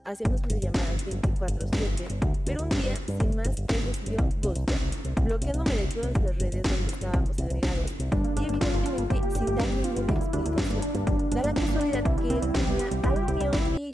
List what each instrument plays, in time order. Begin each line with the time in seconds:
0.25 fingered electric bass G1, kick, closed hi-hat
0.37 closed hi-hat
0.50 fingered electric bass G1, closed hi-hat
0.62 fingered electric bass G1, closed hi-hat
0.74 fingered electric bass G1, kick, snare, closed hi-hat
0.87 fingered electric bass G1, closed hi-hat
0.99 closed hi-hat
1.11 fingered electric bass G1, closed hi-hat
1.24 fingered electric bass G1, kick, closed hi-hat
1.36 closed hi-hat
1.48 fingered electric bass G1, closed hi-hat
1.60 fingered electric bass G1, closed hi-hat
1.73 fingered electric bass G2, kick, snare, closed hi-hat
1.85 fingered electric bass G1, closed hi-hat
1.97 closed hi-hat
2.10 fingered electric bass G1, closed hi-hat
2.22 fingered electric bass D2, kick, closed hi-hat
2.34 closed hi-hat
2.47 fingered electric bass D2, closed hi-hat
2.59 fingered electric bass D2, closed hi-hat
2.71 fingered electric bass G2, kick, snare, closed hi-hat
2.83 fingered electric bass G2, closed hi-hat
2.96 closed hi-hat
3.08 fingered electric bass G2, closed hi-hat
3.20 fingered electric bass G1, kick, closed hi-hat
3.32 closed hi-hat
3.45 fingered electric bass G1, closed hi-hat
3.57 fingered electric bass G1, closed hi-hat
3.69 fingered electric bass G1, kick, snare, closed hi-hat
3.82 fingered electric bass G1, closed hi-hat
3.94 closed hi-hat
4.06 fingered electric bass G1, closed hi-hat
4.18 fingered electric bass C2, kick, closed hi-hat
4.31 closed hi-hat
4.43 fingered electric bass C2, closed hi-hat
4.55 fingered electric bass C2, closed hi-hat
4.68 fingered electric bass C2, kick, snare, closed hi-hat
4.80 fingered electric bass C2, closed hi-hat
4.92 closed hi-hat
5.05 fingered electric bass C2, closed hi-hat
5.17 fingered electric bass C2, kick, closed hi-hat
5.29 closed hi-hat
5.41 fingered electric bass C2, closed hi-hat
5.54 fingered electric bass C2, closed hi-hat
5.66 fingered electric bass G1, kick, snare, closed hi-hat
5.78 fingered electric bass C2, closed hi-hat
5.91 closed hi-hat
6.03 fingered electric bass C2, closed hi-hat
6.15 fingered electric bass G1, kick, closed hi-hat
6.28 closed hi-hat
6.40 fingered electric bass G1, closed hi-hat
6.52 fingered electric bass G1, closed hi-hat
6.64 fingered electric bass G1, kick, snare, closed hi-hat
6.77 fingered electric bass G1, closed hi-hat
6.89 closed hi-hat
7.01 fingered electric bass G1, closed hi-hat
7.13 fingered electric bass C2, kick, closed hi-hat
7.26 closed hi-hat
7.38 fingered electric bass C2, closed hi-hat
7.50 fingered electric bass C2, closed hi-hat
7.63 fingered electric bass C2, kick, snare, closed hi-hat
7.75 fingered electric bass C2, closed hi-hat
7.87 closed hi-hat
7.99 fingered electric bass C2, closed hi-hat
8.12 fingered electric bass G1, synth arpeggio sound G3, analog synth lead D4, kick, closed hi-hat
8.24 synth arpeggio sound A#3, closed hi-hat
8.36 fingered electric bass G1, synth arpeggio sound D4, closed hi-hat
8.48 fingered electric bass G1, synth arpeggio sound A#3, closed hi-hat
8.61 fingered electric bass G1, synth arpeggio sound G3, analog synth lead F4, kick, snare, closed hi-hat
8.73 fingered electric bass G1, synth arpeggio sound A#3, closed hi-hat
8.86 synth arpeggio sound D4, closed hi-hat
8.98 fingered electric bass G1, synth arpeggio sound A#3, closed hi-hat
9.10 fingered electric bass G1, synth arpeggio sound G3, analog synth lead G4, kick, closed hi-hat
9.23 synth arpeggio sound A#3, closed hi-hat
9.35 fingered electric bass G1, synth arpeggio sound D4, closed hi-hat
9.47 fingered electric bass G1, synth arpeggio sound A#3, closed hi-hat
9.59 fingered electric bass G2, synth arpeggio sound G3, kick, snare, closed hi-hat
9.72 fingered electric bass G1, synth arpeggio sound A#3, closed hi-hat
9.84 synth arpeggio sound D4, analog synth lead F4, closed hi-hat
9.96 fingered electric bass G1, synth arpeggio sound A#3, closed hi-hat
10.09 fingered electric bass D2, synth arpeggio sound G3, analog synth lead E4, kick, closed hi-hat
10.21 synth arpeggio sound A#3, closed hi-hat
10.33 fingered electric bass D2, synth arpeggio sound D4, closed hi-hat
10.45 fingered electric bass D2, synth arpeggio sound A#3, closed hi-hat
10.58 fingered electric bass G2, synth arpeggio sound G3, analog synth lead D4, kick, snare, closed hi-hat
10.70 fingered electric bass G2, synth arpeggio sound A#3, closed hi-hat
10.82 synth arpeggio sound D4, closed hi-hat
10.94 fingered electric bass G2, synth arpeggio sound A#3, closed hi-hat
11.07 fingered electric bass G1, synth arpeggio sound G3, kick, closed hi-hat
11.19 synth arpeggio sound A#3, closed hi-hat
11.31 fingered electric bass G1, synth arpeggio sound D4, closed hi-hat
11.44 fingered electric bass G1, synth arpeggio sound A#3, closed hi-hat
11.56 fingered electric bass G1, synth arpeggio sound G3, analog synth lead D4, kick, snare, closed hi-hat
11.68 fingered electric bass G1, synth arpeggio sound A#3, closed hi-hat
11.81 synth arpeggio sound D4, closed hi-hat
11.93 fingered electric bass G1, synth arpeggio sound A#3, closed hi-hat
12.05 fingered electric bass C2, synth arpeggio sound E3, analog synth lead E4, kick, closed hi-hat
12.18 synth arpeggio sound G3, closed hi-hat
12.30 fingered electric bass C2, synth arpeggio sound C4, closed hi-hat
12.42 fingered electric bass C2, synth arpeggio sound G3, closed hi-hat
12.54 fingered electric bass C2, synth arpeggio sound E3, analog synth lead G4, kick, snare, closed hi-hat
12.66 fingered electric bass C2, synth arpeggio sound G3, closed hi-hat
12.79 synth arpeggio sound C4, closed hi-hat
12.91 fingered electric bass C2, synth arpeggio sound G3, closed hi-hat
13.04 fingered electric bass C2, synth arpeggio sound E3, analog synth lead G4, kick, closed hi-hat
13.16 synth arpeggio sound G3, closed hi-hat
13.28 fingered electric bass C2, synth arpeggio sound C4, closed hi-hat
13.40 fingered electric bass C2, synth arpeggio sound G3, closed hi-hat
13.53 fingered electric bass G1, synth arpeggio sound E3, analog synth lead E4, kick, snare, closed hi-hat
13.65 fingered electric bass C2, synth arpeggio sound G3, closed hi-hat